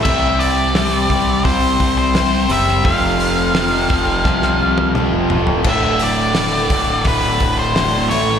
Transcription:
<<
  \new Staff \with { instrumentName = "Lead electric guitar" } { \time 4/4 \key c \lydian \tempo 4 = 86 e''8 d''4. c''8. c''8. e''8 | f''2. r4 | e''8 d''4. b'8. c''8. cis''8 | }
  \new Staff \with { instrumentName = "Twelve-string acoustic guitar" } { \time 4/4 \key c \lydian <c e g c' e' c''>8 <g c' e' c''>8 <c e g c' e' c''>8 <g c' e' c''>16 <g c' e' c''>8 <g c' e' c''>16 <g c' e' c''>8 <c e g c' e' c''>16 <g c' e' c''>16 <g c' e' c''>8 | <f a c' f' a'>8 <a c' f' a'>8 <f a c' f' a'>8 <a c' f' a'>16 <c' f' a'>8 <c' f' a'>16 <a c' f' a'>8 <f a c' f' a'>16 <c' f' a'>16 <a c' f' a'>8 | <d a d' fis' a'>8 <a d' fis' a'>8 <d a d' fis' a'>8 <a d' fis' a'>16 <d' fis' a'>8 <d' fis' a'>16 <a d' fis' a'>8 <d a d' fis' a'>16 <d' fis' a'>16 <a cis' e' a'>8 | }
  \new Staff \with { instrumentName = "Distorted electric guitar" } { \clef bass \time 4/4 \key c \lydian <c g c'>4 <c g c'>8 <c g c'>8 <c g c'>4 <c g c'>8 <c g c'>8 | <f, c f>4 <f, c f>8 <f, c f>8 <f, c f>4 <f, c f>8 <f, c f>8 | <d, a, d>4 <d, a, d>8 <d, a, d>8 <d, a, d>4 <d, a, d>8 <a, e a>8 | }
  \new Staff \with { instrumentName = "Overdriven electric guitar" } { \clef bass \time 4/4 \key c \lydian <c g c'>4 <c g c'>8 <c g c'>8 <c g c'>4 <c g c'>8 <c g c'>8 | <f, c f>4 <f, c f>8 <f, c f>8 <f, c f>4 <f, c f>8 <f, c f>8 | <d, a, d>4 <d, a, d>8 <d, a, d>8 <d, a, d>4 <d, a, d>8 <a, e a>8 | }
  \new Staff \with { instrumentName = "Fingered electric bass" } { \clef bass \time 4/4 \key c \lydian c,4. c,8 c,8 c,4 fis,,8 | f,,4. f,,8 c,8 c,8. f,,16 e,,16 d,,16 | d,,4. d,,8 d,,8 d,,4 a,,8 | }
  \new DrumStaff \with { instrumentName = "Drums" } \drummode { \time 4/4 <cymc bd>8 hho8 <hho sn>8 <hho bd>8 <hho bd>8 <hho bd>8 <hho sn>8 hho16 sn16 | <hho bd>8 hho8 <hho sn>8 <hho bd>8 <bd sn>16 sn8 tommh16 toml8 tomfh16 tomfh16 | <cymc bd>8 hho8 <hho sn>8 <hho bd>8 <hho bd>8 <hho bd>8 <hho sn>8 hho16 sn16 | }
>>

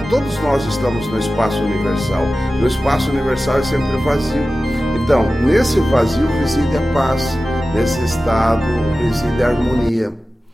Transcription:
<<
  \new Staff \with { instrumentName = "Pipe organ" } { \time 4/4 \key aes \lydian \tempo 4 = 121 << { c'''8 r2. r8 | c'''8 r2. r8 | \key c \dorian c'''8 r2. r8 | bes''8 r2. r8 |
a''8 r4. bes''8 r4. | } \\ { \tuplet 3/2 { aes,8 <ees aes'>8 <c' bes'>8 <ees aes'>8 <c' c'''>8 <ees ees''>8 <aes, c'''>8 <c' aes'>8 <ees bes'>8 <c' aes'>8 <ees c'''>8 <c' ees''>8 } | \tuplet 3/2 { c,8 <c aes'>8 <c' bes'>8 <c aes'>8 <c' c'''>8 <c ees''>8 <c, c'''>8 <c' aes'>8 <c bes'>8 <c' aes'>8 <c c'''>8 <c' ees''>8 } | \tuplet 3/2 { ees,8 <ees g'>8 <c' a'>8 <ees g'>8 <c' c'''>8 <ees c''>8 <ees, c'''>8 <c' g'>8 <ees a'>8 <c' g'>8 <ees c'''>8 <c' c''>8 } | \tuplet 3/2 { e,8 <e g'>8 <c' a'>8 <e g'>8 <c' bes''>8 <e c''>8 <e, bes''>8 <c' g'>8 <e a'>8 <c' g'>8 <e bes''>8 <c' c''>8 } |
\tuplet 3/2 { ees,8 <ees f'>8 <c' g'>8 <ees f'>8 <c' a''>8 <ees c''>8 d,8 <d f'>8 <bes g'>8 <d f'>8 <bes bes''>8 <d bes'>8 } | } >> }
  \new Staff \with { instrumentName = "Pipe organ" } { \clef bass \time 4/4 \key aes \lydian aes,,2 aes,,2 | c,,2 c,,2 | \key c \dorian ees,,2 ees,,2 | e,,2 e,,2 |
ees,,2 d,,2 | }
>>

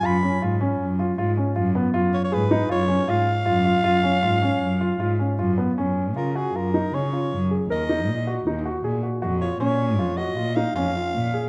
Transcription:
<<
  \new Staff \with { instrumentName = "Soprano saxophone" } { \time 5/4 \key fis \major \tempo 4 = 157 b''4 r1 | r8 cis''16 cis''16 b'4 cis''4 eis''2~ | eis''1 r4 | r4 ais'8 gis'8 ais'4 cis''4. r8 |
dis''2 r2 r8 cis''8 | cis''4. dis''4 eis''8 eis''2 | }
  \new Staff \with { instrumentName = "Grand piano" } { \time 5/4 \key fis \major eis'8 cis'8 eis'8 cis'4 eis'8 eis'8 cis'8 eis'8 b8 | eis'4 gis'8 dis'8 eis'8 cis'8 eis'4 eis'8 eis'8 | eis'8 cis'8 eis'8 cis'4 eis'8 eis'8 cis'8 eis'8 b8 | cis'4 eis'8 fis'8 eis'8 dis'8 cis'8 eis'4 gis'8 |
ais'8 dis'4 fis'8 dis'8 fis'8 gis'8 fis'8 fis'8 eis'8 | cis'4 eis'8 fis'8 eis'8 dis'8 cis'8 eis'4 gis'8 | }
  \new Staff \with { instrumentName = "Cello" } { \clef bass \time 5/4 \key fis \major fis,8 r8 gis,4 fis,4 gis,8 r8 fis,4 | fis,8 r8 gis,4 fis,4 gis,8 r8 fis,4 | fis,8 r8 gis,4 fis,4 gis,8 r8 fis,4 | fis,4 cis4 fis,4 cis8 r8 fis,4 |
dis,4 ais,4 dis,4 ais,8 r8 eis,4 | ais,4 eis,4 ais,4 eis,8 r8 ais,4 | }
>>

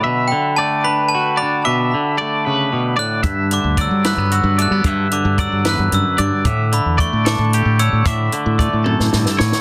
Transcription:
<<
  \new Staff \with { instrumentName = "Glockenspiel" } { \time 6/8 \key b \minor \tempo 4. = 75 b''8 g''8 a''8 b''8 a''8 b''8 | d'''2~ d'''8 fis'''8~ | fis'''8 d'''8 e'''8 fis'''8 e'''8 fis'''8~ | fis'''8 d'''8 e'''8 fis'''8 e'''8 d'''8~ |
d'''8 b''8 cis'''8 d'''4 e'''8 | d'''2 r4 | }
  \new Staff \with { instrumentName = "Clean electric guitar" } { \time 6/8 \key b \minor e''4 d''8 b'4 d''8 | e''4 d''8 b'4 d''8 | e''4 d''8 b'4 d''8 | e''4 d''8 b'4 d''8 |
e''4 d''8 a'4 cis''8 | e''4 d''8 a'4 cis''8 | }
  \new Staff \with { instrumentName = "Clean electric guitar" } { \clef bass \time 6/8 \key b \minor << { fis4 a8 d'8 fis'8 d'8 | r4 a2 | r4 fis8 a16 b16 fis'8 a16 b16 | r4 fis2 |
r4 a8 d'8 g'8 d'8 | r4 a2 | } \\ { <b, d>8 d2~ d8 | b,8 d4 cis8 b,8 a,8 | g,8 d2~ d8 | g,8 d4 e,8 fis,8 g,8 |
a,8 d2~ d8 | a,8 d4 fis,8 g,8 a,8 | } >> }
  \new Staff \with { instrumentName = "Fingered electric bass" } { \clef bass \time 6/8 \key b \minor r2. | r2. | g,8. d,8 g8 g,8 g,8 g16 | g,8 r16 g,8 g,8 g,16 g,16 r16 g,16 r16 |
a,8. e,8 a,8 a,8 a,8 a,16 | a,8 r16 a,8 a,8 a,16 a,16 r16 a,16 r16 | }
  \new DrumStaff \with { instrumentName = "Drums" } \drummode { \time 6/8 r4. r4. | r4. r4. | <hh bd>8 hh8 <hh bd>8 <hh sn>8 hh8 hh8 | <hh bd>8 hh8 <hh bd>8 <hh sn>8 hh8 hh8 |
<hh bd>8 hh8 <hh bd>8 <hh sn>8 hh8 hh8 | <hh bd>8 hh8 <hh bd>8 tommh16 sn16 sn16 sn16 sn16 sn16 | }
>>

